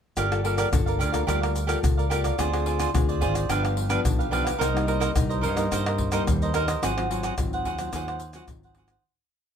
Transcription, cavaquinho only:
0.17 G4 A#4 D5 F5
0.44 G4 A#4 D5 F5
0.57 G4 A#4 D5 F5
0.86 A#4 D5 F5
0.99 G4 A#4 D5 F5
1.12 A#4 D5 F5
1.27 G4 A#4 D5 F5
1.41 A#4 D5 F5
1.67 G4 A#4 D5 F5
1.97 A#4 D5 F5
2.10 G4 A#4 D5 F5
2.24 A#4 D5 F5
2.38 F4 G#4 C5 D5
2.66 F4 G#4 C5 D5
2.80 F4 G#4 C5 D5
3.09 G#4 C5 D5
3.21 F4 G#4 C5 D5
3.34 G#4 C5 D5
3.49 D4 G4 B4 F5
3.63 G4 B4 F5
3.89 D4 G4 B4 F5
4.19 G4 B4 F5
4.31 D4 G4 B4 F5
4.45 G4 B4 F5
4.58 D#4 A#4 C5 D#5
4.87 D#4 A#4 C5 D#5
5.00 D#4 A#4 C5 D#5
5.29 A#4 C5 D#5
5.41 D#4 A#4 C5 D#5
5.56 A#4 C5 D#5
5.71 D#4 A#4 C5 D#5
5.86 A#4 C5 D#5
6.13 D#4 A#4 C5 D#5
6.42 A#4 C5 D#5
6.54 D#4 A#4 C5 D#5
6.67 A#4 C5 D#5
6.83 F#4 G#4 C5 F#5
7.10 F#4 G#4 C5 F#5
7.24 F#4 G#4 C5 F#5
7.54 G#4 C5 F#5
7.66 F#4 G#4 C5 F#5
7.78 G#4 C5 F#5
7.94 F#4 G#4 C5 F#5
8.08 G#4 C5 F#5
8.34 F#4 G#4 C5 F#5
8.64 G#4 C5 F#5
8.77 F#4 G#4 C5 F#5
8.91 G#4 C5 F#5

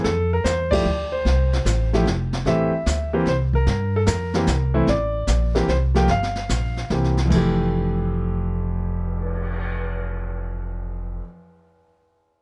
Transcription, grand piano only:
0.04 A4
0.33 A#4
0.44 C5
0.71 F3 A3 E4 G4 D5
1.12 C5
1.93 F3 A3 E4 G4
2.46 E3 A3 C4 G4 E5
3.13 E3 A#3 C4 G4
3.28 C5
3.55 A#4
3.96 A4
4.07 A#4
4.35 E3 A#3 C4 G4
4.74 E3 A3 C4 E4
4.89 D5
5.55 E3 A#3 C4 G4
5.69 C5
5.94 F3 A3 A#3 G4 G5
6.11 F5
6.90 E3 A#3 C4 G4
7.25 F2 E3
7.33 A3 G4

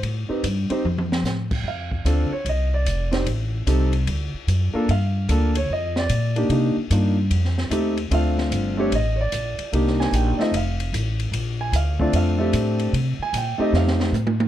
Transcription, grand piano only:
0.29 C4 D#4 G4 B4
0.70 C4 D#4 G4 C5
1.68 F5
2.05 C4 D4 F4 A4
2.33 C#5
2.49 D#5
2.74 D5
3.11 C4 D#4 G4 C5
3.67 C4 D#4 G4 A4
4.73 A#3 D4 F4 A4
4.91 F5
5.29 A#3 D4 F4 A4
5.57 C#5
5.73 D#5
5.99 D5
6.36 A#3 D4 D#4 G4
6.50 A#3 D4 D#4 G4
6.91 A#3 D4 D#4 F4
7.70 A3 C4 D#4 G4
8.11 A3 C4 D4 F4 F5
8.77 A3 C4 D4 G4 C#5
8.95 D#5
9.16 C#5
9.21 D5
9.73 A#3 D4 D#4 G4
10.00 G#5
10.15 G5
10.37 A3 C4 D#4 F4 D5
10.42 D#5
10.57 F5
11.61 G#5
11.76 F5
11.99 A3 C4 D4 F4 D5
12.16 F5
12.38 A3 C4 D4 G4
13.23 G#5
13.37 G5
13.58 A3 C4 D#4 G4 D#5
13.76 F5

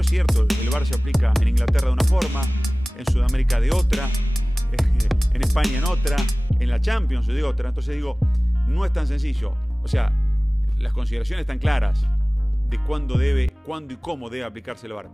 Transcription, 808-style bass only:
Already playing: C2
1.15 C2
3.07 F1
4.79 F1
6.50 A#1
8.22 A#1
9.93 G#1
11.65 G#1
13.14 C2

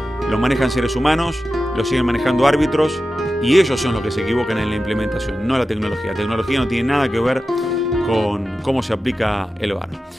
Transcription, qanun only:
Already playing: G4 A#4
0.22 G#4
0.55 G4
1.45 G4
1.54 F4
2.18 D#4
2.85 A#4
3.18 G#4
3.51 G4
3.59 G4
3.67 G4
3.74 G4
3.81 G4
3.88 G4
3.96 G4
4.04 G4
4.18 A#4
4.50 C5
5.82 A#4
6.15 G#4
6.48 G4
7.48 F4
7.56 F4
7.63 F4
7.71 F4
7.77 F4
7.85 F4
7.92 F4
8.01 F4
8.13 D#4

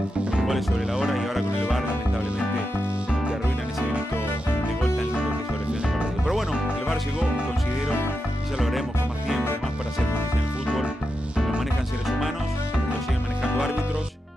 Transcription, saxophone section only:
0.67 B3
0.84 A3
1.02 B3
1.18 D4
1.35 E4
1.52 D4
1.86 B3
2.20 B3
3.40 B3
3.58 A3
3.76 B3
3.92 D4
4.09 E4
4.27 D4
4.44 D4
4.62 E4
4.80 F#4
5.15 D4
6.18 B3
6.36 A3
6.54 B3
6.71 D4
6.88 B3
7.23 B3
7.58 D4
7.91 E4
8.09 D4
8.25 D4
8.95 B3
9.13 A3
9.29 B3
9.46 D4
9.63 D4
11.70 B3
11.88 A3
12.04 B3
12.21 D4
12.38 E4
12.55 D4
12.88 B3
13.24 B3

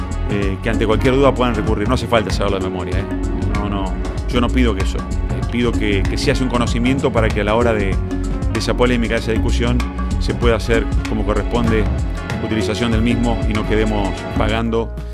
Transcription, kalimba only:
0.00 F#3
0.42 F#3
0.73 C#4
1.04 C#4
1.54 E3
1.67 F#3
1.86 E3
2.17 F#3
2.30 A3
2.61 F#4
2.92 F#3
3.11 C#4
3.23 G#3
3.55 F#3
4.05 E4
4.36 C#4
4.80 F#3
4.99 F#3
5.42 F#3
5.73 C#4
6.05 C#4
6.55 E3
6.67 F#3
6.86 E3
7.17 F#3
7.30 A3
7.61 F#4
7.92 F#3
8.11 C#4
8.24 G#3
8.55 F#3
9.05 E4
9.36 C#4
9.80 F#3
9.98 F#3
10.42 F#3
10.74 C#4
11.05 C#4
11.55 E3
11.67 F#3
11.86 E3
12.17 F#3
12.30 A3
12.61 F#4
12.92 F#3
13.11 C#4
13.23 G#3
13.55 F#3
14.05 E4
14.36 C#4

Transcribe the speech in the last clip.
Eh, que ante cualquier duda puedan recurrir. No hace falta saberlo de memoria. ¿eh? No, no, yo no pido que eso. Eh, pido que, que hace un conocimiento para que a la hora de, esa polémica, de esa discusión, se pueda hacer como corresponde utilización del mismo y no quedemos pagando